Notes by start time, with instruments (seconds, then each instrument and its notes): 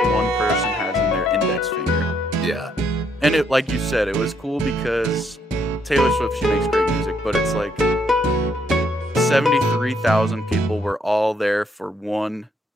Already playing: fiddle F#4, hollow-body jazz guitar F#4 B4
0.04 fm bass B1, steel-string acoustic guitar B2 F#3 B3 D4 F#4
0.49 steel-string acoustic guitar B2 F#3 B3 D4 F#4, electric slide guitar F#5
0.64 electric slide guitar A5
0.78 fiddle E4, hollow-body jazz guitar A4, electric slide guitar F#5
0.94 fm bass F#1, steel-string acoustic guitar B2 F#3 B3 D4 F#4, electric slide guitar E5
1.11 electric slide guitar C#5
1.26 electric slide guitar E5
1.41 steel-string acoustic guitar B2 F#3 B3 D4 F#4, electric slide guitar C#5
1.58 electric slide guitar B4
1.72 electric slide guitar F#4
1.86 fm bass E2, steel-string acoustic guitar E3 G#3 B3 E4 G#4, electric slide guitar B4
2.01 electric slide guitar B4
2.32 steel-string acoustic guitar E3 G#3 B3 E4 G#4
2.77 fm bass B1, steel-string acoustic guitar E3 G#3 B3 E4 G#4
3.24 steel-string acoustic guitar E3 G#3 B3 E4 G#4
3.68 fm bass A1, steel-string acoustic guitar C#3 E3 A3 C#4 A4
4.14 steel-string acoustic guitar C#3 E3 A3 C#4 A4
4.59 fm bass E1, steel-string acoustic guitar C#3 E3 A3 C#4 A4
5.04 steel-string acoustic guitar C#3 E3 A3 C#4 A4
5.51 fm bass A1, steel-string acoustic guitar B2 E3 A3 C#4 A4
5.96 fm bass C#2, steel-string acoustic guitar B2 E3 A3 C#4 A4, hollow-body jazz guitar B4
6.41 fm bass B1, steel-string acoustic guitar B2 E3 A3 C#4 A4, hollow-body jazz guitar G#4
6.73 hollow-body jazz guitar A4
6.87 fm bass A1, steel-string acoustic guitar B2 E3 A3 C#4 A4
7.33 fm bass F#1, steel-string acoustic guitar C#3 E3 A3 C#4 F#4, hollow-body jazz guitar C#5
7.62 fm bass F#1
7.78 fm bass A1, steel-string acoustic guitar C#3 E3 A3 C#4 F#4, hollow-body jazz guitar A4
8.09 hollow-body jazz guitar B4
8.24 fm bass C#2, steel-string acoustic guitar C#3 E3 A3 C#4 F#4
8.69 fm bass E2, steel-string acoustic guitar C#3 E3 A3 C#4 F#4, hollow-body jazz guitar C#5
9.15 steel-string acoustic guitar B2 E3 A3 E4 F#4 B4, fm bass B2, hollow-body jazz guitar A4
9.46 hollow-body jazz guitar B4
9.61 fm bass A2, steel-string acoustic guitar B2 E3 A3 E4 F#4 B4
10.07 fm bass G#2, steel-string acoustic guitar B2 E3 A3 E4 F#4 B4
10.51 fm bass F#2, steel-string acoustic guitar B2 E3 A3 E4 F#4 B4